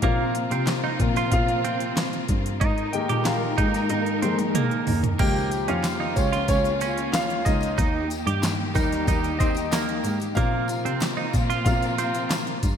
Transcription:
Already playing: A#3
0.02 A#2 C3 F3 A#3 C4 F4 F5, kick, closed hi-hat
0.35 closed hi-hat
0.51 C3 C4, closed hi-hat
0.67 snare, clap, closed hi-hat
0.84 D#4
1.00 A#2 C3 F3 A#3, kick, closed hi-hat
1.16 F4, snare, closed hi-hat
1.31 A#2 F4 F5, kick, closed hi-hat
1.48 closed hi-hat
1.65 C4, closed hi-hat
1.80 closed hi-hat
1.97 snare, clap, closed hi-hat
2.13 closed hi-hat
2.28 G2, kick, closed hi-hat
2.46 closed hi-hat
2.60 G#2 G#3 D#4 A#4 D#5, kick, closed hi-hat
2.78 closed hi-hat
2.93 D#3 G#3 A#3 G4 G5, closed hi-hat
3.09 A#2 G4, closed hi-hat
3.25 F4 F5, snare, clap, closed hi-hat
3.58 G#2 D#4, kick, closed hi-hat
3.74 snare, closed hi-hat
3.89 G#2 D#4, closed hi-hat, high tom
4.06 closed hi-hat
4.22 D#3 G#3 A#3 C4, closed hi-hat, mid tom
4.39 closed hi-hat, mid tom
4.55 A#3, closed hi-hat, mid tom
4.71 closed hi-hat
4.87 D#2, floor tom, open hi-hat
5.03 closed hi-hat, floor tom
5.18 C#2 C#3 D#3 F3 A#3 F4 G4 G5, kick, crash, tambourine
5.37 tambourine
5.51 closed hi-hat, tambourine
5.68 F2 C#4 F4 F5, closed hi-hat
5.84 snare, clap, closed hi-hat, tambourine
6.00 D#4
6.16 C#2 C#4 C#5, kick, closed hi-hat, tambourine
6.33 F4, snare, closed hi-hat
6.48 C#2 C#4 C#5, kick, closed hi-hat, tambourine
6.64 closed hi-hat, tambourine
6.80 C#4, closed hi-hat, tambourine
6.98 closed hi-hat
7.13 F4 F5, snare, clap, closed hi-hat, tambourine
7.30 closed hi-hat
7.45 C#2 D#4 D#5, kick, closed hi-hat, tambourine
7.61 closed hi-hat, tambourine
7.77 D#2 D#3 D#4 G4, kick, closed hi-hat, tambourine
8.10 closed hi-hat, tambourine
8.26 G2 G4, closed hi-hat
8.43 snare, clap, closed hi-hat, tambourine
8.74 D#2 D#3 G3 A#3 D#4, kick, closed hi-hat, tambourine
8.92 snare, closed hi-hat
9.07 D#2 D#4, kick, closed hi-hat, tambourine
9.24 closed hi-hat, tambourine
9.39 C4 D#4 D#5, kick, closed hi-hat, tambourine
9.54 closed hi-hat, tambourine
9.72 A#3, snare, clap, closed hi-hat, tambourine
9.89 closed hi-hat
10.04 G#2, closed hi-hat, tambourine
10.20 closed hi-hat, tambourine
10.35 A#2 C3 F3 A#3 C4 F4 F5, kick, closed hi-hat, tambourine
10.68 closed hi-hat, tambourine
10.85 C3 C4, closed hi-hat
11.00 snare, clap, closed hi-hat, tambourine
11.17 D#4
11.33 A#2, kick, closed hi-hat, tambourine
11.50 F4, snare, closed hi-hat
11.65 A#2 C3 F3 A#3 F4 F5, kick, closed hi-hat, tambourine
11.82 closed hi-hat, tambourine
11.98 C4, closed hi-hat, tambourine
12.14 closed hi-hat, tambourine
12.31 snare, clap, closed hi-hat, tambourine
12.47 closed hi-hat
12.63 G2, kick, closed hi-hat, tambourine

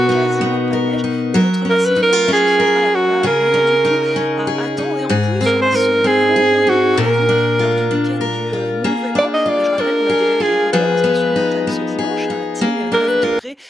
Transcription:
Already playing: B2 B3 F#4 A#4
0.09 D#4
0.41 B3
0.73 A#4
1.04 D#4
1.34 F#3 A#4
1.65 C#4
1.70 A#4
1.85 B4
1.96 D#4
2.02 A#4
2.13 F4
2.28 C#4
2.33 G#4
2.60 A#4
2.95 F#4
3.23 C#3 G#4 A#4
3.54 C#4
3.85 D#4
4.16 C#4
4.47 G#4
4.78 D#4
5.09 G#2 G#4
5.41 C4
5.46 A#4
5.62 C5
5.72 D#4 A#4
6.04 C4 G#4
6.36 G#4
6.67 D#4 F#4
6.97 A#2 A#4
7.29 D4
7.59 F4
7.91 D4
8.21 A#4
8.53 F4
8.84 A#3 G#4
9.15 D4 D5
9.34 D#5
9.46 F4 D5
9.78 D4 A#4
10.09 G#4
10.40 F4 G#4
10.73 F3 G#4 B4
11.04 B3
11.36 D#4
11.67 B3
11.99 G#4
12.30 D#4
12.61 A#3 G#4
12.92 D4 A#4
13.08 B4
13.23 F4 A#4

